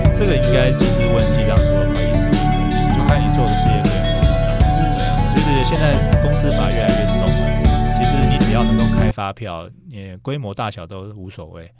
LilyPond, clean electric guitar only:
\new Staff \with { instrumentName = "Clean electric guitar" } { \time 4/4 \key d \major \tempo 4 = 79 d16 d'16 a16 d'16 fis16 fis'16 d'16 a16 d16 d'16 a16 d'16 fis16 fis'16 d'16 a16 | d16 cis'16 a16 cis'16 e16 fis'16 cis'16 a16 d16 cis'16 a16 cis'16 e16 fis'16 cis'16 a16 | d16 d'16 a16 d'16 fis16 fis'16 d'16 a16 d16 d'16 a16 d'16 fis16 fis'16 d'16 a16 | }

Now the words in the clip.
这个应该就是问记账师或会计师就可以了，就看你做的事业规模多大。哦嗯对啊，我觉得现在公司法越来越松了。其实你只要能够开发票，你规模大小都无所谓。